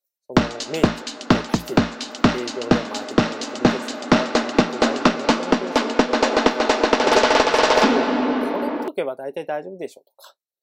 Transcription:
0.37 kick loud
0.37 snare soft
0.37 closed hi-hat medium
0.37 cabasa soft
0.51 closed hi-hat soft
0.51 cabasa soft
0.60 open hi-hat loud
0.60 cabasa medium
0.74 closed hi-hat medium
0.74 cabasa soft
0.84 kick loud
0.84 snare soft
0.84 closed hi-hat medium
0.84 cabasa soft
0.98 closed hi-hat soft
0.98 cabasa soft
1.07 open hi-hat medium
1.07 cabasa medium
1.21 closed hi-hat medium
1.21 cabasa soft
1.30 kick loud
1.30 snare soft
1.30 closed hi-hat medium
1.30 cabasa soft
1.44 closed hi-hat soft
1.44 cabasa soft
1.54 kick medium
1.54 open hi-hat loud
1.54 cabasa medium
1.68 closed hi-hat soft
1.68 cabasa soft
1.77 kick loud
1.77 snare soft
1.77 closed hi-hat medium
1.77 cabasa soft
1.92 cabasa soft
2.01 open hi-hat medium
2.01 cabasa medium
2.15 closed hi-hat medium
2.15 cabasa soft
2.24 kick loud
2.24 snare medium
2.24 closed hi-hat medium
2.24 cabasa soft
2.38 closed hi-hat soft
2.38 cabasa soft
2.48 open hi-hat loud
2.48 cabasa medium
2.62 closed hi-hat medium
2.62 cabasa soft
2.71 kick loud
2.71 snare medium
2.71 closed hi-hat medium
2.71 cabasa soft
2.85 closed hi-hat soft
2.85 cabasa soft
2.94 open hi-hat loud
2.94 cabasa medium
3.09 closed hi-hat soft
3.09 cabasa soft
3.18 kick loud
3.18 snare medium
3.18 closed hi-hat medium
3.18 cabasa soft
3.32 closed hi-hat soft
3.32 cabasa soft
3.41 open hi-hat loud
3.41 cabasa medium
3.55 closed hi-hat soft
3.55 cabasa soft
3.65 kick loud
3.65 snare medium
3.65 closed hi-hat medium
3.65 cabasa soft
3.79 cabasa soft
3.88 open hi-hat medium
3.88 cabasa medium
4.02 closed hi-hat soft
4.02 cabasa soft
4.12 kick loud
4.12 snare medium
4.12 closed hi-hat medium
4.12 cabasa soft
4.26 closed hi-hat soft
4.26 cabasa soft
4.35 snare medium
4.35 open hi-hat loud
4.35 cabasa medium
4.49 closed hi-hat medium
4.49 cabasa soft
4.59 kick loud
4.59 snare medium
4.59 closed hi-hat medium
4.59 cabasa soft
4.73 closed hi-hat soft
4.73 cabasa soft
4.82 snare medium
4.82 open hi-hat loud
4.82 cabasa medium
4.96 closed hi-hat soft
4.96 cabasa soft
5.05 kick loud
5.05 snare medium
5.05 closed hi-hat medium
5.05 cabasa soft
5.19 closed hi-hat soft
5.19 cabasa soft
5.29 kick medium
5.29 snare medium
5.29 open hi-hat loud
5.29 cabasa medium
5.43 closed hi-hat soft
5.43 cabasa soft
5.52 kick loud
5.52 snare medium
5.52 closed hi-hat medium
5.52 cabasa soft
5.67 cabasa soft
5.76 snare medium
5.76 open hi-hat medium
5.76 cabasa medium
5.90 closed hi-hat soft
5.90 cabasa soft
5.99 kick loud
5.99 snare medium
5.99 closed hi-hat medium
5.99 cabasa soft
6.13 snare medium
6.13 closed hi-hat soft
6.13 cabasa soft
6.23 snare loud
6.23 open hi-hat loud
6.23 cabasa medium
6.37 snare medium
6.37 closed hi-hat medium
6.37 cabasa soft
6.46 kick loud
6.46 snare loud
6.46 closed hi-hat medium
6.46 cabasa soft
6.60 snare medium
6.60 closed hi-hat soft
6.60 cabasa soft
6.69 snare loud
6.69 open hi-hat loud
6.69 cabasa medium
6.83 kick medium
6.83 snare medium
6.83 closed hi-hat soft
6.83 cabasa soft
6.93 kick loud
6.93 snare loud
6.93 closed hi-hat medium
6.93 cabasa soft
7.00 snare medium
7.07 snare medium
7.07 closed hi-hat soft
7.07 cabasa soft
7.12 snare medium
7.16 snare loud
7.16 open hi-hat loud
7.16 cabasa medium
7.23 snare loud
7.30 snare medium
7.30 closed hi-hat soft
7.30 cabasa soft
7.35 snare loud
7.40 kick loud
7.40 snare loud
7.40 closed hi-hat medium
7.40 cabasa soft
7.47 snare medium
7.54 snare loud
7.54 cabasa soft
7.59 snare medium
7.63 snare loud
7.63 open hi-hat loud
7.63 cabasa medium
7.70 snare loud
7.77 snare medium
7.77 closed hi-hat medium
7.77 cabasa soft
7.82 snare medium

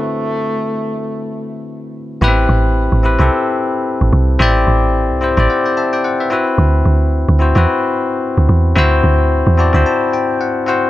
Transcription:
0.00 1.90 D3 medium
0.00 1.64 A3 medium
0.00 1.90 A3 medium
0.00 1.91 C4 medium
0.00 1.91 E4 medium
0.00 1.92 F#4 medium
0.00 1.92 B4 medium
2.21 2.47 A1 loud
2.21 2.29 B3 loud
2.21 2.89 E4 loud
2.21 2.90 G4 loud
2.21 2.90 B4 loud
2.28 2.92 C4 loud
2.49 2.89 A1 loud
2.92 3.18 A1 medium
3.03 3.16 C4 medium
3.03 3.16 E4 medium
3.03 3.17 G4 medium
3.03 3.17 B4 medium
3.19 3.30 C2 loud
3.19 4.06 C4 medium
3.19 4.06 E4 medium
3.19 4.06 G4 medium
3.19 4.07 A4 loud
4.01 4.12 A1 medium
4.13 4.38 C2 loud
4.39 4.65 A1 loud
4.39 5.07 C4 loud
4.39 5.07 E4 loud
4.39 5.08 G4 loud
4.39 5.08 D5 loud
4.67 5.12 A1 medium
5.10 5.36 C2 medium
5.21 5.34 C4 medium
5.21 5.35 E4 medium
5.21 5.35 G4 medium
5.21 5.36 C5 loud
5.37 5.48 A1 loud
5.37 6.13 C4 medium
5.37 6.13 E4 medium
5.37 6.14 G4 medium
5.37 5.50 D5 loud
5.50 5.65 C5 medium
5.50 5.65 F#5 medium
5.66 5.76 D5 medium
5.66 5.76 G5 medium
5.77 5.92 E5 medium
5.77 5.92 A5 medium
5.93 6.04 D5 medium
5.93 6.03 G5 medium
6.04 6.19 C5 medium
6.04 6.19 F#5 medium
6.20 6.32 B4 medium
6.20 6.46 E5 medium
6.30 7.19 C4 loud
6.30 7.19 E4 medium
6.30 7.20 F#4 medium
6.30 7.20 B4 loud
6.58 6.84 D2 loud
6.85 7.26 D2 medium
7.29 7.54 D2 loud
7.39 7.52 C4 medium
7.39 7.53 E4 medium
7.39 7.53 F#4 medium
7.39 7.54 C5 medium
7.55 7.66 E2 loud
7.55 8.42 C4 medium
7.55 8.42 E4 medium
7.55 8.43 F#4 medium
7.55 8.43 B4 loud
8.38 8.48 D2 medium
8.49 8.74 E2 loud
8.76 9.02 D2 loud
8.76 9.43 C4 loud
8.76 9.44 E4 loud
8.76 9.44 F#4 loud
8.76 9.45 C5 loud
9.04 9.44 D2 loud
9.47 9.72 E2 medium
9.57 9.70 C4 medium
9.57 9.71 E4 medium
9.57 9.71 F#4 medium
9.57 9.72 D5 medium
9.57 9.73 A5 medium
9.73 9.85 D2 loud
9.73 10.49 C4 medium
9.73 10.50 E4 medium
9.73 10.50 F#4 medium
9.73 10.51 C5 loud
9.73 9.85 B5 medium
9.86 10.11 A5 medium
10.13 10.38 G5 medium
10.41 10.66 F#5 medium
10.66 10.90 C4 medium
10.66 10.90 E4 medium
10.66 10.90 F#4 medium
10.66 10.90 C5 medium
10.66 10.90 F#5 medium

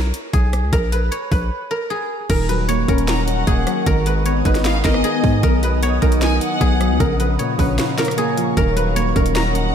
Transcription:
0.00 0.12 B1 loud
0.00 0.33 G#4 medium
0.00 0.72 A#4 medium
0.00 1.11 C#5 loud
0.14 closed hi-hat medium
0.33 0.65 B1 loud
0.33 1.90 G#4 medium
0.33 kick loud
0.33 closed hi-hat medium
0.53 cross-stick loud
0.53 closed hi-hat medium
0.63 0.72 C#2 loud
0.73 1.10 A#1 loud
0.73 0.98 A#4 loud
0.73 kick loud
0.73 closed hi-hat medium
0.92 1.31 B4 medium
0.92 closed hi-hat medium
1.12 2.68 C#5 medium
1.12 closed hi-hat loud
1.32 1.50 A#1 loud
1.32 1.77 B4 medium
1.32 kick loud
1.32 open hi-hat medium
1.71 2.29 A#4 medium
1.90 3.47 G#4 medium
2.29 2.86 D#1 loud
2.29 3.28 D#3 medium
2.29 3.85 A#4 medium
2.29 2.55 A#4 loud
2.29 6.96 D#5 medium
2.29 3.85 F#5 medium
2.29 3.85 C#6 medium
2.29 kick loud
2.29 closed hi-hat medium
2.29 crash loud
2.49 3.47 F#3 medium
2.49 2.95 B4 medium
2.49 closed hi-hat medium
2.68 3.47 A#3 medium
2.68 4.25 C#5 loud
2.68 closed hi-hat loud
2.88 3.45 D#1 loud
2.88 3.26 C#4 loud
2.88 3.86 A#4 medium
2.88 kick loud
2.88 closed hi-hat medium
2.98 closed hi-hat medium
3.08 3.27 A#5 medium
3.08 finger snap loud
3.08 snare loud
3.08 closed hi-hat medium
3.27 3.86 C#4 medium
3.27 3.83 F#5 medium
3.27 closed hi-hat medium
3.47 3.66 D#1 loud
3.47 3.87 A#3 loud
3.47 5.04 G#4 medium
3.47 kick loud
3.47 closed hi-hat medium
3.67 3.87 F#3 medium
3.67 cross-stick loud
3.67 closed hi-hat medium
3.86 4.43 G#1 loud
3.86 4.85 D#3 medium
3.86 6.97 B3 medium
3.86 4.13 A#4 loud
3.86 5.42 G#5 medium
3.86 5.42 D#6 medium
3.86 kick loud
3.86 closed hi-hat medium
4.06 5.04 G#3 medium
4.06 4.45 B4 medium
4.06 closed hi-hat medium
4.25 5.03 B3 medium
4.25 5.82 C#5 medium
4.25 closed hi-hat loud
4.45 4.83 G#1 loud
4.45 4.83 D#4 loud
4.45 4.91 B4 medium
4.45 kick loud
4.45 closed hi-hat medium
4.55 snare medium
4.55 closed hi-hat medium
4.65 4.84 F5 medium
4.65 finger snap loud
4.65 snare loud
4.65 closed hi-hat medium
4.84 5.03 G#1 loud
4.84 5.43 D#4 medium
4.84 5.43 A#4 medium
4.84 5.40 D#5 medium
4.84 finger snap medium
4.84 kick loud
4.84 snare loud
4.84 closed hi-hat medium
4.94 cross-stick loud
5.04 5.43 B3 medium
5.04 6.60 G#4 medium
5.04 closed hi-hat medium
5.24 5.43 G#2 loud
5.24 5.43 G#3 medium
5.24 kick loud
5.24 open hi-hat medium
5.43 6.00 B1 loud
5.43 6.41 D#3 medium
5.43 5.70 A#4 loud
5.43 6.99 F#5 medium
5.43 6.99 D#6 medium
5.43 kick loud
5.43 closed hi-hat medium
5.62 6.61 F#3 medium
5.62 6.08 B4 medium
5.62 closed hi-hat medium
5.83 6.60 B3 medium
5.83 7.39 C#5 loud
5.83 closed hi-hat loud
6.02 6.40 B1 loud
6.02 6.40 D#4 loud
6.02 7.00 A#4 medium
6.02 kick loud
6.02 closed hi-hat medium
6.12 closed hi-hat medium
6.22 6.40 G#5 medium
6.22 finger snap loud
6.22 snare loud
6.22 closed hi-hat medium
6.41 7.00 D#4 medium
6.41 6.97 F#5 medium
6.41 closed hi-hat medium
6.61 6.92 B1 loud
6.61 7.00 B3 loud
6.61 8.17 G#4 medium
6.61 kick loud
6.61 closed hi-hat medium
6.80 7.00 F#3 medium
6.80 cross-stick loud
6.80 closed hi-hat medium
6.90 7.00 C#2 loud
7.00 7.38 A#1 loud
7.00 7.98 C#3 loud
7.00 7.26 A#4 loud
7.00 8.55 C#5 medium
7.00 8.55 F5 medium
7.00 8.55 A#5 medium
7.00 9.74 C#6 medium
7.00 kick loud
7.00 closed hi-hat medium
7.20 8.18 F3 medium
7.20 7.59 B4 medium
7.20 closed hi-hat medium
7.39 8.38 A#2 medium
7.39 8.96 C#5 medium
7.39 closed hi-hat loud
7.59 7.79 A#1 loud
7.59 7.97 C#4 loud
7.59 8.04 B4 medium
7.59 kick loud
7.59 open hi-hat medium
7.79 finger snap medium
7.79 snare loud
7.79 closed hi-hat medium
7.98 8.57 C#4 medium
7.98 8.57 A#4 medium
7.98 finger snap medium
7.98 snare loud
7.98 closed hi-hat medium
8.05 cross-stick loud
8.05 closed hi-hat medium
8.11 closed hi-hat medium
8.17 8.57 A#3 loud
8.17 9.74 G#4 medium
8.17 closed hi-hat medium
8.37 8.57 F3 medium
8.37 closed hi-hat medium
8.57 9.13 D#1 loud
8.57 9.55 D#3 medium
8.57 9.74 A#4 medium
8.57 8.83 A#4 loud
8.57 9.74 D#5 medium
8.57 9.74 F#5 medium
8.57 kick loud
8.57 closed hi-hat medium
8.76 9.74 F#3 medium
8.76 9.22 B4 medium
8.76 closed hi-hat medium
8.96 9.74 A#3 medium
8.96 9.74 C#5 loud
8.96 closed hi-hat loud
9.16 9.72 D#1 loud
9.16 9.54 C#4 loud
9.16 9.74 A#4 medium
9.16 kick loud
9.16 closed hi-hat medium
9.26 closed hi-hat medium
9.36 9.54 A#5 medium
9.36 finger snap medium
9.36 snare loud
9.36 closed hi-hat medium
9.55 9.74 C#4 medium
9.55 9.74 F#5 medium
9.55 closed hi-hat medium

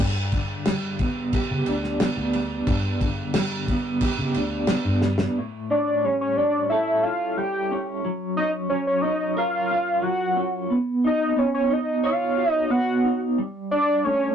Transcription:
0.00 0.53 G2 medium
0.00 1.68 G2 medium
0.32 2.01 D3 medium
0.32 kick medium
0.32 crash medium
0.65 2.33 G3 medium
0.65 0.94 G3 loud
0.65 snare loud
0.65 crash medium
0.99 2.01 B3 medium
0.99 kick medium
0.99 crash medium
1.33 3.02 G4 medium
1.33 kick medium
1.33 crash medium
1.51 1.64 C#3 medium
1.66 1.94 D2 medium
1.66 3.36 D4 medium
1.66 crash medium
1.84 snare soft
2.00 3.69 B3 medium
2.00 snare loud
2.00 crash medium
2.17 2.58 D2 loud
2.33 3.34 G3 medium
2.33 crash medium
2.67 3.21 G2 medium
2.67 4.36 G2 medium
2.67 kick loud
2.67 crash medium
3.01 4.70 D3 medium
3.01 kick medium
3.01 crash medium
3.34 3.61 G3 loud
3.34 5.03 G3 medium
3.34 snare loud
3.34 crash loud
3.68 4.70 B3 medium
3.68 kick medium
3.68 crash medium
4.01 5.37 G4 medium
4.01 kick medium
4.01 crash medium
4.18 4.32 C#3 medium
4.34 4.63 D2 medium
4.34 5.37 D4 medium
4.34 crash medium
4.67 5.37 B3 medium
4.67 snare loud
4.67 crash medium
4.85 5.26 G2 medium
5.02 5.37 G3 medium
5.02 snare medium
5.18 snare loud
5.38 7.04 A2 medium
5.70 6.38 C#4 medium
5.70 6.06 D5 medium
6.04 7.36 G3 medium
6.04 6.21 C#5 medium
6.21 6.38 C#5 medium
6.36 7.71 C#4 medium
6.36 6.69 D5 medium
6.70 8.04 A4 medium
6.70 7.04 E5 medium
7.03 8.04 E4 medium
7.03 7.39 F5 loud
7.37 8.04 G3 medium
7.37 7.87 G5 loud
7.71 8.38 C#4 medium
8.05 8.69 F#3 medium
8.37 9.03 C#4 medium
8.37 8.51 D#5 loud
8.70 10.01 F#3 medium
8.70 8.85 C#5 medium
8.87 9.03 C#5 medium
9.01 10.35 C#4 medium
9.01 9.36 D#5 medium
9.37 10.71 A#4 medium
9.37 10.04 F5 loud
9.71 10.71 F4 medium
10.02 10.70 F#3 medium
10.02 10.54 F#5 loud
10.36 10.70 C#4 medium
10.70 11.35 B3 medium
11.04 11.69 D#4 medium
11.04 11.40 D#5 medium
11.36 12.69 B3 medium
11.36 11.54 C#5 medium
11.54 11.74 C#5 medium
11.70 13.03 D#4 medium
11.70 12.05 D#5 medium
12.04 13.37 C#5 medium
12.04 12.52 F5 loud
12.37 13.38 F#4 medium
12.52 12.72 D#5 loud
12.70 13.37 B3 medium
12.70 13.21 F#5 loud
13.04 13.38 D#4 medium
13.38 14.35 G3 medium
13.71 14.35 D4 medium
13.71 14.06 D5 loud
14.04 14.35 A3 medium
14.04 14.35 C#5 loud

